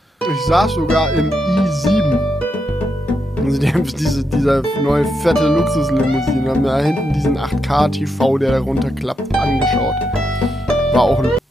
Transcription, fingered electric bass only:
0, 0, Header, 1, 2, 480
1, 0, Start_track
1, 0, Key_signature, 1, "major"
1, 0, Tempo, 551978
1, 412, Time_signature, 4, 2, 24, 8
1, 9900, End_track
2, 0, Start_track
2, 0, Title_t, "Fingered electric bass"
2, 0, Program_c, 0, 33
2, 411, Note_on_c, 0, 31, 77
2, 758, Note_off_c, 0, 31, 0
2, 779, Note_on_c, 0, 31, 77
2, 1007, Note_off_c, 0, 31, 0
2, 1021, Note_on_c, 0, 38, 63
2, 1586, Note_off_c, 0, 38, 0
2, 1616, Note_on_c, 0, 31, 72
2, 1844, Note_off_c, 0, 31, 0
2, 1857, Note_on_c, 0, 31, 83
2, 2085, Note_off_c, 0, 31, 0
2, 2335, Note_on_c, 0, 31, 79
2, 2682, Note_off_c, 0, 31, 0
2, 2697, Note_on_c, 0, 31, 69
2, 2927, Note_off_c, 0, 31, 0
2, 2936, Note_on_c, 0, 38, 67
2, 3505, Note_off_c, 0, 38, 0
2, 3536, Note_on_c, 0, 31, 78
2, 3765, Note_off_c, 0, 31, 0
2, 3775, Note_on_c, 0, 33, 77
2, 4005, Note_off_c, 0, 33, 0
2, 4256, Note_on_c, 0, 38, 75
2, 4604, Note_off_c, 0, 38, 0
2, 4615, Note_on_c, 0, 38, 73
2, 4848, Note_off_c, 0, 38, 0
2, 4858, Note_on_c, 0, 33, 66
2, 5427, Note_off_c, 0, 33, 0
2, 5454, Note_on_c, 0, 38, 85
2, 5685, Note_off_c, 0, 38, 0
2, 5696, Note_on_c, 0, 38, 75
2, 5926, Note_off_c, 0, 38, 0
2, 6174, Note_on_c, 0, 36, 75
2, 6523, Note_off_c, 0, 36, 0
2, 6538, Note_on_c, 0, 36, 78
2, 6769, Note_off_c, 0, 36, 0
2, 6780, Note_on_c, 0, 43, 73
2, 7348, Note_off_c, 0, 43, 0
2, 7382, Note_on_c, 0, 36, 86
2, 7609, Note_off_c, 0, 36, 0
2, 7613, Note_on_c, 0, 38, 76
2, 7844, Note_off_c, 0, 38, 0
2, 8091, Note_on_c, 0, 31, 88
2, 8778, Note_off_c, 0, 31, 0
2, 8812, Note_on_c, 0, 31, 85
2, 9268, Note_off_c, 0, 31, 0
2, 9288, Note_on_c, 0, 28, 99
2, 9636, Note_off_c, 0, 28, 0
2, 9656, Note_on_c, 0, 31, 77
2, 9760, Note_off_c, 0, 31, 0
2, 9765, Note_on_c, 0, 28, 85
2, 9900, Note_off_c, 0, 28, 0
2, 9900, End_track
0, 0, End_of_file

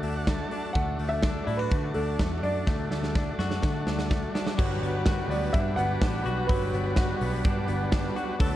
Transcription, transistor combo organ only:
0, 0, Header, 1, 2, 480
1, 0, Start_track
1, 0, Tempo, 478088
1, 756, Time_signature, 4, 2, 24, 8
1, 8584, End_track
2, 0, Start_track
2, 0, Title_t, "Transistor combo organ"
2, 0, Program_c, 0, 18
2, 0, Note_on_c, 0, 62, 62
2, 0, Note_on_c, 0, 66, 49
2, 0, Note_on_c, 0, 69, 65
2, 33, Note_on_c, 0, 76, 68
2, 146, Note_off_c, 0, 76, 0
2, 160, Note_on_c, 0, 78, 61
2, 270, Note_off_c, 0, 78, 0
2, 279, Note_on_c, 0, 81, 71
2, 710, Note_off_c, 0, 62, 0
2, 717, Note_off_c, 0, 66, 0
2, 722, Note_off_c, 0, 69, 0
2, 724, Note_off_c, 0, 81, 0
2, 738, Note_on_c, 0, 62, 61
2, 750, Note_on_c, 0, 66, 53
2, 763, Note_on_c, 0, 69, 66
2, 4550, Note_off_c, 0, 62, 0
2, 4556, Note_off_c, 0, 66, 0
2, 4562, Note_off_c, 0, 69, 0
2, 4576, Note_on_c, 0, 62, 78
2, 4590, Note_on_c, 0, 66, 72
2, 4597, Note_on_c, 0, 55, 67
2, 4602, Note_on_c, 0, 71, 76
2, 8385, Note_off_c, 0, 62, 0
2, 8392, Note_off_c, 0, 66, 0
2, 8395, Note_off_c, 0, 55, 0
2, 8398, Note_off_c, 0, 71, 0
2, 8418, Note_on_c, 0, 62, 73
2, 8425, Note_on_c, 0, 66, 68
2, 8430, Note_on_c, 0, 69, 65
2, 8439, Note_on_c, 0, 71, 82
2, 8584, Note_off_c, 0, 62, 0
2, 8584, Note_off_c, 0, 66, 0
2, 8584, Note_off_c, 0, 69, 0
2, 8584, Note_off_c, 0, 71, 0
2, 8584, End_track
0, 0, End_of_file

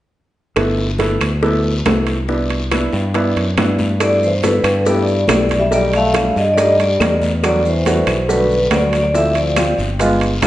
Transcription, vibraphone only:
0, 0, Header, 1, 2, 480
1, 0, Start_track
1, 0, Key_signature, 1, "major"
1, 0, Tempo, 428878
1, 635, Time_signature, 4, 2, 24, 8
1, 11712, End_track
2, 0, Start_track
2, 0, Title_t, "Vibraphone"
2, 0, Program_c, 0, 11
2, 4503, Note_on_c, 0, 74, 99
2, 4739, Note_off_c, 0, 74, 0
2, 4746, Note_on_c, 0, 72, 77
2, 4849, Note_off_c, 0, 72, 0
2, 4977, Note_on_c, 0, 71, 77
2, 5457, Note_on_c, 0, 74, 73
2, 5464, Note_off_c, 0, 71, 0
2, 5896, Note_off_c, 0, 74, 0
2, 5943, Note_on_c, 0, 74, 77
2, 6261, Note_on_c, 0, 76, 95
2, 6262, Note_off_c, 0, 74, 0
2, 6415, Note_off_c, 0, 76, 0
2, 6422, Note_on_c, 0, 74, 99
2, 6658, Note_off_c, 0, 74, 0
2, 6671, Note_on_c, 0, 77, 102
2, 7103, Note_off_c, 0, 77, 0
2, 7139, Note_on_c, 0, 75, 91
2, 7298, Note_off_c, 0, 75, 0
2, 7315, Note_on_c, 0, 74, 81
2, 7367, Note_off_c, 0, 74, 0
2, 7387, Note_on_c, 0, 75, 88
2, 7620, Note_off_c, 0, 75, 0
2, 7628, Note_on_c, 0, 74, 96
2, 8061, Note_off_c, 0, 74, 0
2, 8348, Note_on_c, 0, 74, 99
2, 8557, Note_off_c, 0, 74, 0
2, 8588, Note_on_c, 0, 72, 84
2, 9247, Note_off_c, 0, 72, 0
2, 9291, Note_on_c, 0, 71, 80
2, 9761, Note_on_c, 0, 74, 82
2, 9777, Note_off_c, 0, 71, 0
2, 10070, Note_off_c, 0, 74, 0
2, 10084, Note_on_c, 0, 74, 81
2, 10154, Note_off_c, 0, 74, 0
2, 10244, Note_on_c, 0, 76, 100
2, 10474, Note_on_c, 0, 74, 81
2, 10486, Note_off_c, 0, 76, 0
2, 10920, Note_off_c, 0, 74, 0
2, 11712, End_track
0, 0, End_of_file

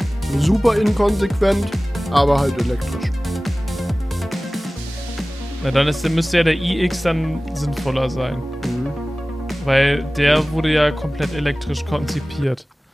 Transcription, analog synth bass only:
0, 0, Header, 1, 2, 480
1, 0, Start_track
1, 0, Key_signature, -5, "minor"
1, 0, Tempo, 431655
1, 1449, Time_signature, 4, 2, 24, 8
1, 13831, End_track
2, 0, Start_track
2, 0, Title_t, "Analog synth bass"
2, 0, Program_c, 0, 38
2, 249, Note_on_c, 0, 39, 83
2, 331, Note_off_c, 0, 39, 0
2, 368, Note_on_c, 0, 39, 104
2, 533, Note_off_c, 0, 39, 0
2, 728, Note_on_c, 0, 39, 97
2, 893, Note_off_c, 0, 39, 0
2, 1209, Note_on_c, 0, 37, 100
2, 1374, Note_off_c, 0, 37, 0
2, 1689, Note_on_c, 0, 41, 100
2, 1854, Note_off_c, 0, 41, 0
2, 2170, Note_on_c, 0, 41, 82
2, 2252, Note_off_c, 0, 41, 0
2, 2290, Note_on_c, 0, 41, 101
2, 2454, Note_off_c, 0, 41, 0
2, 2650, Note_on_c, 0, 41, 93
2, 2814, Note_off_c, 0, 41, 0
2, 3130, Note_on_c, 0, 39, 105
2, 3294, Note_off_c, 0, 39, 0
2, 3610, Note_on_c, 0, 41, 101
2, 3774, Note_off_c, 0, 41, 0
2, 4089, Note_on_c, 0, 41, 79
2, 4172, Note_off_c, 0, 41, 0
2, 4210, Note_on_c, 0, 41, 101
2, 4374, Note_off_c, 0, 41, 0
2, 4571, Note_on_c, 0, 41, 83
2, 4735, Note_off_c, 0, 41, 0
2, 5290, Note_on_c, 0, 34, 87
2, 12946, Note_off_c, 0, 34, 0
2, 12969, Note_on_c, 0, 39, 86
2, 13831, Note_off_c, 0, 39, 0
2, 13831, End_track
0, 0, End_of_file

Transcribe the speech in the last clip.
Super inkonsequent, aber halt elektrisch. Na, dann ist, müsste ja der iX dann sinnvoller sein. Mhm. Weil der ich, wurde ja komplett elektrisch konzipiert.